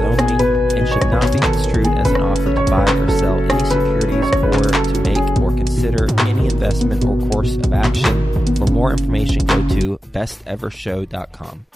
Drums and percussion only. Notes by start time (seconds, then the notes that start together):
0.19 cross-stick, closed hi-hat
0.28 closed hi-hat
0.39 closed hi-hat
0.70 closed hi-hat
1.01 cross-stick, closed hi-hat
1.22 clap, closed hi-hat
1.27 closed hi-hat
1.33 closed hi-hat
1.38 closed hi-hat
1.43 clap
1.53 closed hi-hat
1.64 closed hi-hat
1.74 closed hi-hat
1.85 closed hi-hat
2.05 closed hi-hat
2.15 cross-stick
2.36 closed hi-hat
2.67 closed hi-hat
2.88 clap, closed hi-hat
3.19 closed hi-hat
3.50 cross-stick, closed hi-hat
3.60 closed hi-hat
3.70 closed hi-hat
4.01 closed hi-hat
4.33 cross-stick, closed hi-hat
4.53 clap, closed hi-hat
4.58 closed hi-hat
4.63 closed hi-hat
4.69 closed hi-hat
4.74 clap
4.84 closed hi-hat
4.95 closed hi-hat
5.05 closed hi-hat
5.15 closed hi-hat
5.36 closed hi-hat
5.67 closed hi-hat
5.98 closed hi-hat
6.09 closed hi-hat
6.19 clap
6.50 closed hi-hat
6.71 closed hi-hat
6.81 closed hi-hat
7.02 closed hi-hat
7.32 closed hi-hat
7.64 closed hi-hat
7.84 clap, closed hi-hat
7.95 closed hi-hat
8.05 clap, closed hi-hat
8.47 closed hi-hat
8.56 closed hi-hat
8.67 closed hi-hat
8.98 closed hi-hat
9.29 closed hi-hat
9.40 closed hi-hat
9.50 clap
9.81 closed hi-hat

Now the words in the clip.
only and should not be construed as an offer to buy or sell any securities or to make or consider any investment or course of action. For more information, go to bestevershow.com.